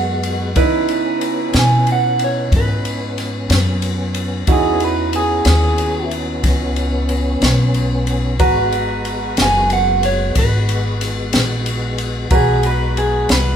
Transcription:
0.00 0.54 F#2 medium
0.00 0.52 G#3 medium
0.00 0.52 B3 medium
0.00 0.52 F#4 medium
0.00 0.53 F#4 soft
0.00 0.53 A#4 medium
0.00 0.87 F#5 medium
0.23 ride medium
0.55 1.51 C#3 medium
0.55 4.44 B3 medium
0.55 4.44 C#4 medium
0.55 4.44 D#4 medium
0.55 4.44 E4 medium
0.55 4.44 B4 medium
0.55 kick loud
0.55 ride medium
0.89 ride medium
1.21 ride medium
1.53 2.49 B2 medium
1.53 snare loud
1.53 ride medium
1.59 1.88 G#5 medium
1.87 ride medium
1.92 2.21 F#5 medium
2.19 ride medium
2.24 2.54 C#5 medium
2.52 3.47 G#2 medium
2.52 kick medium
2.52 ride medium
2.57 4.46 B4 medium
2.85 ride medium
3.18 snare soft
3.18 ride medium
3.49 4.45 F#2 medium
3.49 snare loud
3.49 ride medium
3.82 ride medium
4.14 ride medium
4.47 5.43 E2 medium
4.47 8.36 B3 medium
4.47 8.36 C#4 medium
4.47 8.36 D#4 soft
4.47 8.36 E4 soft
4.47 8.36 F#4 medium
4.47 kick loud
4.47 ride medium
4.52 4.82 G#4 medium
4.80 ride medium
4.84 5.14 B4 medium
5.13 5.46 G#4 medium
5.13 ride medium
5.45 6.41 D#2 medium
5.45 snare loud
5.45 ride medium
5.49 6.11 G#4 loud
5.78 ride medium
6.11 ride medium
6.43 7.39 C#2 medium
6.43 kick medium
6.43 snare soft
6.43 ride medium
6.76 ride medium
7.09 ride medium
7.41 8.37 B1 medium
7.41 snare loud
7.41 ride medium
7.74 ride medium
8.07 ride medium
8.39 9.35 G#1 medium
8.39 12.28 G#3 medium
8.39 12.28 B3 medium
8.39 12.27 F#4 medium
8.39 12.28 F#4 medium
8.39 12.28 B4 medium
8.39 12.28 A#5 medium
8.39 kick medium
8.39 ride medium
8.72 ride medium
9.05 ride medium
9.37 10.33 F#1 medium
9.37 snare loud
9.37 ride medium
9.42 9.72 G#5 medium
9.70 10.03 F#5 medium
9.70 ride medium
10.03 10.36 C#5 medium
10.03 ride medium
10.35 11.31 G#1 medium
10.35 12.29 B4 loud
10.35 kick medium
10.35 ride medium
10.69 ride medium
11.01 snare soft
11.01 ride medium
11.33 12.29 A#1 medium
11.33 snare loud
11.33 ride medium
11.66 ride medium
11.98 ride medium
12.30 13.26 B1 medium
12.30 13.55 G#3 medium
12.30 13.55 B3 medium
12.30 13.55 F#4 soft
12.30 13.55 F#4 medium
12.30 13.55 B4 medium
12.30 13.55 A#5 soft
12.30 kick loud
12.30 ride medium
12.35 12.65 G#4 medium
12.63 12.97 B4 medium
12.63 ride medium
12.97 13.29 G#4 medium
12.97 ride medium
13.29 13.55 C2 medium
13.29 13.55 B4 medium
13.29 snare loud
13.29 ride medium

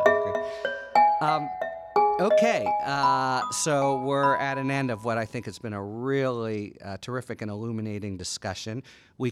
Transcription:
0.06 0.34 G#4 medium
0.06 0.34 E5 medium
0.35 0.66 E5 medium
0.65 0.97 C#5 soft
0.95 1.29 E5 soft
0.95 1.92 G#5 medium
1.28 1.62 F#5 soft
1.62 1.96 E5 soft
1.96 5.60 G#4 medium
1.96 2.65 G#5 medium
2.30 5.94 D#5 soft
2.66 3.81 G#5 soft
3.03 4.22 B5 soft
3.42 7.05 D#6 soft
3.82 7.45 G#5 soft
4.23 7.48 B5 soft

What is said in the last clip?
I agree. Um, Okay, uh, so we're at an end of what I think has been a really uh, terrific and illuminating discussion. We